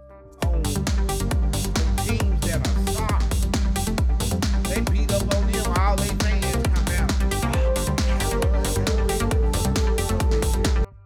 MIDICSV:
0, 0, Header, 1, 5, 480
1, 0, Start_track
1, 0, Key_signature, -2, "minor"
1, 0, Tempo, 444444
1, 460, Time_signature, 4, 2, 24, 8
1, 11713, End_track
2, 0, Start_track
2, 0, Title_t, "Soft synth lead"
2, 0, Program_c, 0, 80
2, 8140, Note_on_c, 0, 72, 103
2, 8764, Note_off_c, 0, 72, 0
2, 8858, Note_on_c, 0, 70, 91
2, 9483, Note_off_c, 0, 70, 0
2, 9578, Note_on_c, 0, 69, 104
2, 11713, Note_off_c, 0, 69, 0
2, 11713, End_track
3, 0, Start_track
3, 0, Title_t, "Synth pluck"
3, 0, Program_c, 1, 84
3, 457, Note_on_c, 1, 55, 104
3, 513, Note_off_c, 1, 55, 0
3, 577, Note_on_c, 1, 50, 75
3, 633, Note_off_c, 1, 50, 0
3, 694, Note_on_c, 1, 43, 102
3, 752, Note_off_c, 1, 43, 0
3, 816, Note_on_c, 1, 55, 75
3, 873, Note_off_c, 1, 55, 0
3, 937, Note_on_c, 1, 55, 99
3, 1020, Note_off_c, 1, 55, 0
3, 1055, Note_on_c, 1, 55, 100
3, 1112, Note_off_c, 1, 55, 0
3, 1174, Note_on_c, 1, 67, 97
3, 1232, Note_off_c, 1, 67, 0
3, 1297, Note_on_c, 1, 58, 94
3, 1353, Note_off_c, 1, 58, 0
3, 1415, Note_on_c, 1, 55, 101
3, 1472, Note_off_c, 1, 55, 0
3, 1535, Note_on_c, 1, 50, 75
3, 1592, Note_off_c, 1, 50, 0
3, 1655, Note_on_c, 1, 43, 102
3, 1712, Note_off_c, 1, 43, 0
3, 1776, Note_on_c, 1, 55, 76
3, 1832, Note_off_c, 1, 55, 0
3, 1895, Note_on_c, 1, 55, 95
3, 1979, Note_off_c, 1, 55, 0
3, 2016, Note_on_c, 1, 55, 98
3, 2072, Note_off_c, 1, 55, 0
3, 2136, Note_on_c, 1, 67, 99
3, 2193, Note_off_c, 1, 67, 0
3, 2257, Note_on_c, 1, 58, 101
3, 2313, Note_off_c, 1, 58, 0
3, 2377, Note_on_c, 1, 55, 106
3, 2433, Note_off_c, 1, 55, 0
3, 2498, Note_on_c, 1, 50, 75
3, 2554, Note_off_c, 1, 50, 0
3, 2617, Note_on_c, 1, 43, 103
3, 2673, Note_off_c, 1, 43, 0
3, 2738, Note_on_c, 1, 55, 75
3, 2794, Note_off_c, 1, 55, 0
3, 2857, Note_on_c, 1, 55, 97
3, 2941, Note_off_c, 1, 55, 0
3, 2977, Note_on_c, 1, 55, 101
3, 3033, Note_off_c, 1, 55, 0
3, 3100, Note_on_c, 1, 67, 99
3, 3154, Note_off_c, 1, 67, 0
3, 3219, Note_on_c, 1, 57, 97
3, 3274, Note_off_c, 1, 57, 0
3, 3339, Note_on_c, 1, 55, 97
3, 3394, Note_off_c, 1, 55, 0
3, 3459, Note_on_c, 1, 50, 74
3, 3514, Note_off_c, 1, 50, 0
3, 3580, Note_on_c, 1, 43, 105
3, 3635, Note_off_c, 1, 43, 0
3, 3699, Note_on_c, 1, 55, 76
3, 3754, Note_off_c, 1, 55, 0
3, 3819, Note_on_c, 1, 55, 98
3, 3901, Note_off_c, 1, 55, 0
3, 3938, Note_on_c, 1, 55, 100
3, 3994, Note_off_c, 1, 55, 0
3, 4058, Note_on_c, 1, 67, 96
3, 4114, Note_off_c, 1, 67, 0
3, 4177, Note_on_c, 1, 57, 100
3, 4233, Note_off_c, 1, 57, 0
3, 4297, Note_on_c, 1, 55, 103
3, 4353, Note_off_c, 1, 55, 0
3, 4418, Note_on_c, 1, 50, 74
3, 4474, Note_off_c, 1, 50, 0
3, 4538, Note_on_c, 1, 43, 100
3, 4593, Note_off_c, 1, 43, 0
3, 4657, Note_on_c, 1, 55, 73
3, 4713, Note_off_c, 1, 55, 0
3, 4777, Note_on_c, 1, 55, 99
3, 4861, Note_off_c, 1, 55, 0
3, 4896, Note_on_c, 1, 55, 101
3, 4952, Note_off_c, 1, 55, 0
3, 5018, Note_on_c, 1, 67, 98
3, 5074, Note_off_c, 1, 67, 0
3, 5138, Note_on_c, 1, 58, 94
3, 5193, Note_off_c, 1, 58, 0
3, 5257, Note_on_c, 1, 55, 103
3, 5313, Note_off_c, 1, 55, 0
3, 5378, Note_on_c, 1, 50, 78
3, 5433, Note_off_c, 1, 50, 0
3, 5498, Note_on_c, 1, 43, 101
3, 5554, Note_off_c, 1, 43, 0
3, 5618, Note_on_c, 1, 55, 78
3, 5673, Note_off_c, 1, 55, 0
3, 5737, Note_on_c, 1, 55, 100
3, 5820, Note_off_c, 1, 55, 0
3, 5859, Note_on_c, 1, 55, 97
3, 5914, Note_off_c, 1, 55, 0
3, 5978, Note_on_c, 1, 67, 99
3, 6033, Note_off_c, 1, 67, 0
3, 6098, Note_on_c, 1, 58, 100
3, 6154, Note_off_c, 1, 58, 0
3, 6219, Note_on_c, 1, 55, 102
3, 6274, Note_off_c, 1, 55, 0
3, 6340, Note_on_c, 1, 50, 74
3, 6394, Note_off_c, 1, 50, 0
3, 6458, Note_on_c, 1, 43, 100
3, 6514, Note_off_c, 1, 43, 0
3, 6578, Note_on_c, 1, 55, 76
3, 6634, Note_off_c, 1, 55, 0
3, 6697, Note_on_c, 1, 55, 102
3, 6780, Note_off_c, 1, 55, 0
3, 6817, Note_on_c, 1, 55, 99
3, 6873, Note_off_c, 1, 55, 0
3, 6938, Note_on_c, 1, 67, 95
3, 6994, Note_off_c, 1, 67, 0
3, 7058, Note_on_c, 1, 58, 95
3, 7113, Note_off_c, 1, 58, 0
3, 7178, Note_on_c, 1, 55, 105
3, 7233, Note_off_c, 1, 55, 0
3, 7298, Note_on_c, 1, 50, 76
3, 7354, Note_off_c, 1, 50, 0
3, 7419, Note_on_c, 1, 43, 98
3, 7474, Note_off_c, 1, 43, 0
3, 7538, Note_on_c, 1, 55, 75
3, 7593, Note_off_c, 1, 55, 0
3, 7657, Note_on_c, 1, 55, 98
3, 7740, Note_off_c, 1, 55, 0
3, 7778, Note_on_c, 1, 55, 99
3, 7833, Note_off_c, 1, 55, 0
3, 7897, Note_on_c, 1, 67, 99
3, 7953, Note_off_c, 1, 67, 0
3, 8019, Note_on_c, 1, 58, 105
3, 8074, Note_off_c, 1, 58, 0
3, 8139, Note_on_c, 1, 55, 102
3, 8194, Note_off_c, 1, 55, 0
3, 8260, Note_on_c, 1, 50, 73
3, 8314, Note_off_c, 1, 50, 0
3, 8379, Note_on_c, 1, 43, 102
3, 8434, Note_off_c, 1, 43, 0
3, 8499, Note_on_c, 1, 55, 77
3, 8554, Note_off_c, 1, 55, 0
3, 8619, Note_on_c, 1, 55, 96
3, 8701, Note_off_c, 1, 55, 0
3, 8740, Note_on_c, 1, 55, 100
3, 8795, Note_off_c, 1, 55, 0
3, 8859, Note_on_c, 1, 67, 96
3, 8914, Note_off_c, 1, 67, 0
3, 8978, Note_on_c, 1, 58, 97
3, 9034, Note_off_c, 1, 58, 0
3, 9099, Note_on_c, 1, 55, 102
3, 9154, Note_off_c, 1, 55, 0
3, 9219, Note_on_c, 1, 50, 77
3, 9274, Note_off_c, 1, 50, 0
3, 9340, Note_on_c, 1, 43, 98
3, 9394, Note_off_c, 1, 43, 0
3, 9459, Note_on_c, 1, 55, 78
3, 9514, Note_off_c, 1, 55, 0
3, 9579, Note_on_c, 1, 55, 101
3, 9661, Note_off_c, 1, 55, 0
3, 9699, Note_on_c, 1, 55, 103
3, 9754, Note_off_c, 1, 55, 0
3, 9819, Note_on_c, 1, 67, 96
3, 9874, Note_off_c, 1, 67, 0
3, 9938, Note_on_c, 1, 58, 104
3, 9994, Note_off_c, 1, 58, 0
3, 10059, Note_on_c, 1, 55, 101
3, 10114, Note_off_c, 1, 55, 0
3, 10178, Note_on_c, 1, 50, 75
3, 10234, Note_off_c, 1, 50, 0
3, 10298, Note_on_c, 1, 43, 103
3, 10354, Note_off_c, 1, 43, 0
3, 10419, Note_on_c, 1, 55, 75
3, 10474, Note_off_c, 1, 55, 0
3, 10540, Note_on_c, 1, 55, 99
3, 10622, Note_off_c, 1, 55, 0
3, 10659, Note_on_c, 1, 55, 102
3, 10714, Note_off_c, 1, 55, 0
3, 10779, Note_on_c, 1, 67, 98
3, 10834, Note_off_c, 1, 67, 0
3, 10899, Note_on_c, 1, 57, 99
3, 10954, Note_off_c, 1, 57, 0
3, 11017, Note_on_c, 1, 55, 101
3, 11073, Note_off_c, 1, 55, 0
3, 11136, Note_on_c, 1, 50, 77
3, 11193, Note_off_c, 1, 50, 0
3, 11256, Note_on_c, 1, 43, 105
3, 11312, Note_off_c, 1, 43, 0
3, 11377, Note_on_c, 1, 55, 79
3, 11433, Note_off_c, 1, 55, 0
3, 11495, Note_on_c, 1, 55, 102
3, 11579, Note_off_c, 1, 55, 0
3, 11616, Note_on_c, 1, 55, 99
3, 11673, Note_off_c, 1, 55, 0
3, 11713, End_track
4, 0, Start_track
4, 0, Title_t, "Analog synth bass"
4, 0, Program_c, 2, 38
4, 699, Note_on_c, 2, 31, 94
4, 785, Note_off_c, 2, 31, 0
4, 819, Note_on_c, 2, 38, 80
4, 905, Note_off_c, 2, 38, 0
4, 1178, Note_on_c, 2, 31, 90
4, 1265, Note_off_c, 2, 31, 0
4, 1297, Note_on_c, 2, 31, 80
4, 1385, Note_off_c, 2, 31, 0
4, 1657, Note_on_c, 2, 31, 94
4, 1744, Note_off_c, 2, 31, 0
4, 1778, Note_on_c, 2, 31, 78
4, 1865, Note_off_c, 2, 31, 0
4, 2020, Note_on_c, 2, 31, 77
4, 2106, Note_off_c, 2, 31, 0
4, 2138, Note_on_c, 2, 31, 90
4, 2225, Note_off_c, 2, 31, 0
4, 2259, Note_on_c, 2, 31, 81
4, 2345, Note_off_c, 2, 31, 0
4, 2617, Note_on_c, 2, 29, 92
4, 2705, Note_off_c, 2, 29, 0
4, 2737, Note_on_c, 2, 36, 80
4, 2825, Note_off_c, 2, 36, 0
4, 3096, Note_on_c, 2, 29, 89
4, 3184, Note_off_c, 2, 29, 0
4, 3217, Note_on_c, 2, 29, 82
4, 3304, Note_off_c, 2, 29, 0
4, 3578, Note_on_c, 2, 29, 93
4, 3665, Note_off_c, 2, 29, 0
4, 3698, Note_on_c, 2, 29, 82
4, 3785, Note_off_c, 2, 29, 0
4, 3938, Note_on_c, 2, 29, 77
4, 4025, Note_off_c, 2, 29, 0
4, 4056, Note_on_c, 2, 29, 91
4, 4144, Note_off_c, 2, 29, 0
4, 4177, Note_on_c, 2, 29, 81
4, 4264, Note_off_c, 2, 29, 0
4, 4538, Note_on_c, 2, 34, 94
4, 4625, Note_off_c, 2, 34, 0
4, 4658, Note_on_c, 2, 41, 78
4, 4745, Note_off_c, 2, 41, 0
4, 5018, Note_on_c, 2, 34, 94
4, 5105, Note_off_c, 2, 34, 0
4, 5139, Note_on_c, 2, 34, 79
4, 5225, Note_off_c, 2, 34, 0
4, 5500, Note_on_c, 2, 34, 93
4, 5586, Note_off_c, 2, 34, 0
4, 5619, Note_on_c, 2, 34, 80
4, 5705, Note_off_c, 2, 34, 0
4, 5857, Note_on_c, 2, 34, 76
4, 5945, Note_off_c, 2, 34, 0
4, 5977, Note_on_c, 2, 34, 86
4, 6064, Note_off_c, 2, 34, 0
4, 6096, Note_on_c, 2, 34, 80
4, 6184, Note_off_c, 2, 34, 0
4, 6457, Note_on_c, 2, 36, 96
4, 6544, Note_off_c, 2, 36, 0
4, 6578, Note_on_c, 2, 31, 78
4, 6665, Note_off_c, 2, 31, 0
4, 6939, Note_on_c, 2, 36, 94
4, 7025, Note_off_c, 2, 36, 0
4, 7060, Note_on_c, 2, 36, 84
4, 7146, Note_off_c, 2, 36, 0
4, 7419, Note_on_c, 2, 36, 93
4, 7505, Note_off_c, 2, 36, 0
4, 7539, Note_on_c, 2, 36, 81
4, 7626, Note_off_c, 2, 36, 0
4, 7780, Note_on_c, 2, 36, 77
4, 7866, Note_off_c, 2, 36, 0
4, 7900, Note_on_c, 2, 31, 88
4, 7986, Note_off_c, 2, 31, 0
4, 8021, Note_on_c, 2, 36, 80
4, 8106, Note_off_c, 2, 36, 0
4, 8382, Note_on_c, 2, 31, 91
4, 8467, Note_off_c, 2, 31, 0
4, 8501, Note_on_c, 2, 38, 78
4, 8587, Note_off_c, 2, 38, 0
4, 8860, Note_on_c, 2, 31, 92
4, 8946, Note_off_c, 2, 31, 0
4, 8979, Note_on_c, 2, 31, 81
4, 9065, Note_off_c, 2, 31, 0
4, 9338, Note_on_c, 2, 31, 93
4, 9425, Note_off_c, 2, 31, 0
4, 9459, Note_on_c, 2, 31, 82
4, 9545, Note_off_c, 2, 31, 0
4, 9700, Note_on_c, 2, 31, 78
4, 9786, Note_off_c, 2, 31, 0
4, 9819, Note_on_c, 2, 31, 89
4, 9905, Note_off_c, 2, 31, 0
4, 9940, Note_on_c, 2, 31, 77
4, 10026, Note_off_c, 2, 31, 0
4, 10299, Note_on_c, 2, 29, 94
4, 10386, Note_off_c, 2, 29, 0
4, 10418, Note_on_c, 2, 36, 83
4, 10505, Note_off_c, 2, 36, 0
4, 10778, Note_on_c, 2, 29, 90
4, 10865, Note_off_c, 2, 29, 0
4, 10900, Note_on_c, 2, 29, 80
4, 10986, Note_off_c, 2, 29, 0
4, 11258, Note_on_c, 2, 29, 94
4, 11345, Note_off_c, 2, 29, 0
4, 11380, Note_on_c, 2, 29, 81
4, 11466, Note_off_c, 2, 29, 0
4, 11620, Note_on_c, 2, 29, 77
4, 11706, Note_off_c, 2, 29, 0
4, 11713, End_track
5, 0, Start_track
5, 0, Title_t, "Drums"
5, 458, Note_on_c, 9, 36, 111
5, 458, Note_on_c, 9, 42, 77
5, 566, Note_off_c, 9, 36, 0
5, 566, Note_off_c, 9, 42, 0
5, 698, Note_on_c, 9, 46, 98
5, 806, Note_off_c, 9, 46, 0
5, 818, Note_on_c, 9, 42, 50
5, 926, Note_off_c, 9, 42, 0
5, 938, Note_on_c, 9, 36, 114
5, 938, Note_on_c, 9, 38, 114
5, 938, Note_on_c, 9, 42, 79
5, 1046, Note_off_c, 9, 36, 0
5, 1046, Note_off_c, 9, 38, 0
5, 1046, Note_off_c, 9, 42, 0
5, 1178, Note_on_c, 9, 46, 98
5, 1286, Note_off_c, 9, 46, 0
5, 1296, Note_on_c, 9, 42, 51
5, 1404, Note_off_c, 9, 42, 0
5, 1417, Note_on_c, 9, 42, 80
5, 1418, Note_on_c, 9, 36, 109
5, 1525, Note_off_c, 9, 42, 0
5, 1526, Note_off_c, 9, 36, 0
5, 1656, Note_on_c, 9, 46, 99
5, 1764, Note_off_c, 9, 46, 0
5, 1777, Note_on_c, 9, 42, 54
5, 1885, Note_off_c, 9, 42, 0
5, 1896, Note_on_c, 9, 38, 117
5, 1896, Note_on_c, 9, 42, 76
5, 1898, Note_on_c, 9, 36, 112
5, 2004, Note_off_c, 9, 38, 0
5, 2004, Note_off_c, 9, 42, 0
5, 2006, Note_off_c, 9, 36, 0
5, 2136, Note_on_c, 9, 46, 96
5, 2244, Note_off_c, 9, 46, 0
5, 2256, Note_on_c, 9, 42, 50
5, 2364, Note_off_c, 9, 42, 0
5, 2377, Note_on_c, 9, 42, 72
5, 2378, Note_on_c, 9, 36, 117
5, 2485, Note_off_c, 9, 42, 0
5, 2486, Note_off_c, 9, 36, 0
5, 2616, Note_on_c, 9, 46, 99
5, 2724, Note_off_c, 9, 46, 0
5, 2738, Note_on_c, 9, 42, 53
5, 2846, Note_off_c, 9, 42, 0
5, 2858, Note_on_c, 9, 36, 115
5, 2858, Note_on_c, 9, 38, 120
5, 2858, Note_on_c, 9, 42, 76
5, 2966, Note_off_c, 9, 36, 0
5, 2966, Note_off_c, 9, 38, 0
5, 2966, Note_off_c, 9, 42, 0
5, 3099, Note_on_c, 9, 46, 105
5, 3207, Note_off_c, 9, 46, 0
5, 3220, Note_on_c, 9, 42, 50
5, 3328, Note_off_c, 9, 42, 0
5, 3338, Note_on_c, 9, 36, 112
5, 3339, Note_on_c, 9, 42, 77
5, 3446, Note_off_c, 9, 36, 0
5, 3447, Note_off_c, 9, 42, 0
5, 3459, Note_on_c, 9, 38, 38
5, 3567, Note_off_c, 9, 38, 0
5, 3578, Note_on_c, 9, 36, 61
5, 3578, Note_on_c, 9, 46, 105
5, 3686, Note_off_c, 9, 36, 0
5, 3686, Note_off_c, 9, 46, 0
5, 3699, Note_on_c, 9, 42, 54
5, 3807, Note_off_c, 9, 42, 0
5, 3819, Note_on_c, 9, 36, 118
5, 3820, Note_on_c, 9, 38, 119
5, 3820, Note_on_c, 9, 42, 78
5, 3927, Note_off_c, 9, 36, 0
5, 3928, Note_off_c, 9, 38, 0
5, 3928, Note_off_c, 9, 42, 0
5, 4059, Note_on_c, 9, 46, 104
5, 4167, Note_off_c, 9, 46, 0
5, 4179, Note_on_c, 9, 42, 51
5, 4287, Note_off_c, 9, 42, 0
5, 4299, Note_on_c, 9, 36, 125
5, 4300, Note_on_c, 9, 42, 75
5, 4407, Note_off_c, 9, 36, 0
5, 4408, Note_off_c, 9, 42, 0
5, 4538, Note_on_c, 9, 46, 106
5, 4646, Note_off_c, 9, 46, 0
5, 4659, Note_on_c, 9, 42, 49
5, 4767, Note_off_c, 9, 42, 0
5, 4779, Note_on_c, 9, 36, 116
5, 4779, Note_on_c, 9, 38, 117
5, 4779, Note_on_c, 9, 42, 75
5, 4887, Note_off_c, 9, 36, 0
5, 4887, Note_off_c, 9, 38, 0
5, 4887, Note_off_c, 9, 42, 0
5, 5019, Note_on_c, 9, 46, 102
5, 5127, Note_off_c, 9, 46, 0
5, 5139, Note_on_c, 9, 42, 51
5, 5247, Note_off_c, 9, 42, 0
5, 5259, Note_on_c, 9, 36, 114
5, 5259, Note_on_c, 9, 42, 74
5, 5367, Note_off_c, 9, 36, 0
5, 5367, Note_off_c, 9, 42, 0
5, 5497, Note_on_c, 9, 46, 108
5, 5605, Note_off_c, 9, 46, 0
5, 5618, Note_on_c, 9, 42, 51
5, 5726, Note_off_c, 9, 42, 0
5, 5738, Note_on_c, 9, 38, 115
5, 5738, Note_on_c, 9, 42, 72
5, 5739, Note_on_c, 9, 36, 124
5, 5846, Note_off_c, 9, 38, 0
5, 5846, Note_off_c, 9, 42, 0
5, 5847, Note_off_c, 9, 36, 0
5, 5978, Note_on_c, 9, 46, 107
5, 6086, Note_off_c, 9, 46, 0
5, 6099, Note_on_c, 9, 42, 48
5, 6207, Note_off_c, 9, 42, 0
5, 6217, Note_on_c, 9, 42, 74
5, 6219, Note_on_c, 9, 36, 118
5, 6325, Note_off_c, 9, 42, 0
5, 6327, Note_off_c, 9, 36, 0
5, 6457, Note_on_c, 9, 46, 102
5, 6565, Note_off_c, 9, 46, 0
5, 6577, Note_on_c, 9, 42, 49
5, 6685, Note_off_c, 9, 42, 0
5, 6698, Note_on_c, 9, 38, 114
5, 6698, Note_on_c, 9, 42, 71
5, 6699, Note_on_c, 9, 36, 121
5, 6806, Note_off_c, 9, 38, 0
5, 6806, Note_off_c, 9, 42, 0
5, 6807, Note_off_c, 9, 36, 0
5, 6936, Note_on_c, 9, 46, 107
5, 7044, Note_off_c, 9, 46, 0
5, 7058, Note_on_c, 9, 42, 50
5, 7166, Note_off_c, 9, 42, 0
5, 7177, Note_on_c, 9, 42, 76
5, 7179, Note_on_c, 9, 36, 113
5, 7285, Note_off_c, 9, 42, 0
5, 7287, Note_off_c, 9, 36, 0
5, 7299, Note_on_c, 9, 38, 36
5, 7299, Note_on_c, 9, 42, 36
5, 7407, Note_off_c, 9, 38, 0
5, 7407, Note_off_c, 9, 42, 0
5, 7419, Note_on_c, 9, 36, 64
5, 7419, Note_on_c, 9, 46, 106
5, 7527, Note_off_c, 9, 36, 0
5, 7527, Note_off_c, 9, 46, 0
5, 7540, Note_on_c, 9, 42, 50
5, 7648, Note_off_c, 9, 42, 0
5, 7659, Note_on_c, 9, 36, 118
5, 7659, Note_on_c, 9, 38, 114
5, 7659, Note_on_c, 9, 42, 72
5, 7767, Note_off_c, 9, 36, 0
5, 7767, Note_off_c, 9, 38, 0
5, 7767, Note_off_c, 9, 42, 0
5, 7781, Note_on_c, 9, 42, 36
5, 7889, Note_off_c, 9, 42, 0
5, 7899, Note_on_c, 9, 46, 102
5, 8007, Note_off_c, 9, 46, 0
5, 8019, Note_on_c, 9, 42, 46
5, 8127, Note_off_c, 9, 42, 0
5, 8137, Note_on_c, 9, 42, 72
5, 8139, Note_on_c, 9, 36, 118
5, 8245, Note_off_c, 9, 42, 0
5, 8247, Note_off_c, 9, 36, 0
5, 8378, Note_on_c, 9, 46, 103
5, 8486, Note_off_c, 9, 46, 0
5, 8499, Note_on_c, 9, 42, 50
5, 8607, Note_off_c, 9, 42, 0
5, 8618, Note_on_c, 9, 36, 109
5, 8618, Note_on_c, 9, 38, 113
5, 8618, Note_on_c, 9, 42, 74
5, 8726, Note_off_c, 9, 36, 0
5, 8726, Note_off_c, 9, 38, 0
5, 8726, Note_off_c, 9, 42, 0
5, 8857, Note_on_c, 9, 46, 102
5, 8965, Note_off_c, 9, 46, 0
5, 8977, Note_on_c, 9, 42, 49
5, 9085, Note_off_c, 9, 42, 0
5, 9097, Note_on_c, 9, 42, 73
5, 9098, Note_on_c, 9, 36, 114
5, 9205, Note_off_c, 9, 42, 0
5, 9206, Note_off_c, 9, 36, 0
5, 9337, Note_on_c, 9, 46, 107
5, 9445, Note_off_c, 9, 46, 0
5, 9458, Note_on_c, 9, 42, 50
5, 9566, Note_off_c, 9, 42, 0
5, 9577, Note_on_c, 9, 38, 109
5, 9577, Note_on_c, 9, 42, 74
5, 9578, Note_on_c, 9, 36, 112
5, 9685, Note_off_c, 9, 38, 0
5, 9685, Note_off_c, 9, 42, 0
5, 9686, Note_off_c, 9, 36, 0
5, 9818, Note_on_c, 9, 46, 100
5, 9926, Note_off_c, 9, 46, 0
5, 9938, Note_on_c, 9, 42, 46
5, 10046, Note_off_c, 9, 42, 0
5, 10058, Note_on_c, 9, 36, 117
5, 10058, Note_on_c, 9, 42, 76
5, 10166, Note_off_c, 9, 36, 0
5, 10166, Note_off_c, 9, 42, 0
5, 10298, Note_on_c, 9, 46, 96
5, 10406, Note_off_c, 9, 46, 0
5, 10419, Note_on_c, 9, 42, 50
5, 10527, Note_off_c, 9, 42, 0
5, 10538, Note_on_c, 9, 36, 111
5, 10539, Note_on_c, 9, 38, 111
5, 10539, Note_on_c, 9, 42, 75
5, 10646, Note_off_c, 9, 36, 0
5, 10647, Note_off_c, 9, 38, 0
5, 10647, Note_off_c, 9, 42, 0
5, 10779, Note_on_c, 9, 46, 103
5, 10887, Note_off_c, 9, 46, 0
5, 10899, Note_on_c, 9, 42, 49
5, 11007, Note_off_c, 9, 42, 0
5, 11018, Note_on_c, 9, 36, 112
5, 11018, Note_on_c, 9, 42, 78
5, 11126, Note_off_c, 9, 36, 0
5, 11126, Note_off_c, 9, 42, 0
5, 11139, Note_on_c, 9, 38, 34
5, 11247, Note_off_c, 9, 38, 0
5, 11258, Note_on_c, 9, 36, 62
5, 11259, Note_on_c, 9, 46, 102
5, 11366, Note_off_c, 9, 36, 0
5, 11367, Note_off_c, 9, 46, 0
5, 11378, Note_on_c, 9, 42, 53
5, 11486, Note_off_c, 9, 42, 0
5, 11498, Note_on_c, 9, 36, 113
5, 11498, Note_on_c, 9, 38, 109
5, 11498, Note_on_c, 9, 42, 79
5, 11606, Note_off_c, 9, 36, 0
5, 11606, Note_off_c, 9, 38, 0
5, 11606, Note_off_c, 9, 42, 0
5, 11713, End_track
0, 0, End_of_file